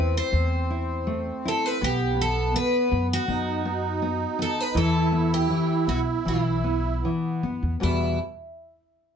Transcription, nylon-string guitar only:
Already playing: E4
0.32 A3
0.70 E4
1.07 A3
1.45 E4
1.81 B3
2.17 B3
2.54 B3
2.91 B3
3.28 B3
3.65 B3
4.02 B3
4.39 B3
4.75 E3
5.12 B3
5.50 E3
5.87 B3
6.25 E3
6.64 B3
7.05 E3
7.43 B3
7.80 E2 B2 G3 B3

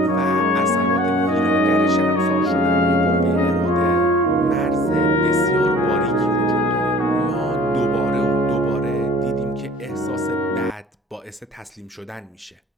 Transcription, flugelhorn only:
Already playing: D#4
0.09 A#3
0.69 C#4
0.99 C#4
1.87 D#4
2.47 C#4
3.07 C#4
3.36 D#4
3.66 F4
5.46 F#4
6.08 D#4
6.70 D#4
7.34 C#4
9.89 F#4
10.20 F#4

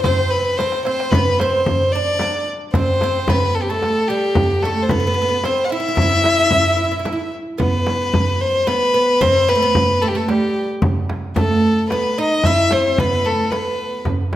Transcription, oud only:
0.05 C4
0.60 C4
0.86 C4
1.15 B3
1.41 C4
1.95 D4
2.21 D4
2.75 C4
3.03 C4
3.30 B3
3.70 A3
4.10 G3
4.65 A3
4.91 B3
5.00 B3
5.07 B3
5.14 B3
5.22 B3
5.29 B3
5.45 C4
5.72 E4
5.80 E4
5.88 E4
5.95 E4
6.02 E4
6.09 E4
6.16 E4
6.24 E4
6.32 E4
6.38 E4
6.46 E4
6.53 E4
6.61 E4
6.70 E4
6.77 E4
6.84 E4
6.92 E4
6.99 E4
7.05 E4
7.13 E4
7.58 B3
8.67 B3
8.94 B3
9.21 C4
9.49 B3
9.55 A3
9.62 B3
10.02 A3
10.15 A3
10.29 G3
11.36 A3
11.92 B3
12.18 D#4
12.46 E4
12.72 C4
13.00 B3
13.25 A3
13.52 B3

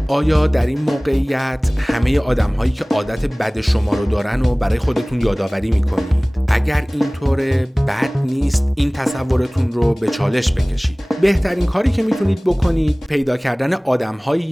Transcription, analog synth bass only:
0.23 C2
0.35 C#2
1.00 B1
1.12 B1
1.52 G#1
1.63 G#1
1.89 G#1
2.02 G#1
2.27 F1
2.40 F#1
3.04 E1
3.17 E1
3.56 C#2
3.67 C#2
3.93 C#2
4.06 C#2
4.32 F1
4.44 F#1
5.08 E1
5.21 E1
5.60 C#2
5.72 C#2
5.98 C#2
6.11 C#2
6.36 C2
6.49 C#2
6.87 E2
7.13 E2
7.25 E2
7.51 F#2
7.77 C#3
8.15 C#3
8.41 C2
8.54 C#2
8.92 E2
9.18 E2
9.30 E2
9.56 F#2
9.82 C#3
10.20 C#3
10.46 F1
10.59 F#1
10.98 G#1
11.23 G#1
11.35 G#1
11.60 A#1
11.86 F#2
12.25 F#2
12.50 F1
12.62 F#1
13.01 G#1

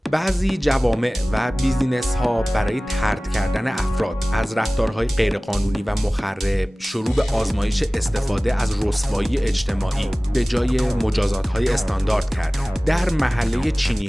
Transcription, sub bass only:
0.27 F#1
0.39 F#1
0.61 F#1
0.71 F#1
0.83 F#1
1.15 F#1
1.27 F#1
1.49 F#1
1.59 F#1
1.70 F#1
2.03 F#1
2.14 F#1
2.36 F#1
2.46 F#1
2.58 F#1
2.90 F#1
3.02 F#1
3.24 F#1
3.34 F#1
3.46 F#1
3.78 F#1
3.89 F#1
4.11 F#1
4.22 F#1
4.33 F#1
4.65 F#1
4.77 F#1
4.99 F#1
5.09 F#1
5.21 F#1
5.53 F#1
5.65 F#1
5.86 F#1
5.97 F#1
6.08 F#1
6.41 F#1
6.52 F#1
7.28 F#1
7.40 F#1
7.62 F#1
7.72 F#1
7.84 F#1
8.16 F#1
8.27 F#1
8.49 F#1
8.60 F#1
8.71 F#1
9.03 F#1
9.15 F#1
9.37 F#1
9.47 F#1
9.59 F#1
9.91 F#1
10.02 F#1
10.24 F#1
10.35 F#1
10.46 F#1
10.79 F#1
10.90 F#1
11.12 F#1
11.22 F#1
11.34 F#1
11.66 F#1
11.78 F#1
11.99 F#1
12.10 F#1
12.21 F#1
12.54 F#1
12.65 F#1
12.87 F#1
12.98 F#1
13.09 F#1
13.41 F#1
13.53 F#1
13.75 F#1
13.85 F#1
13.97 F#1

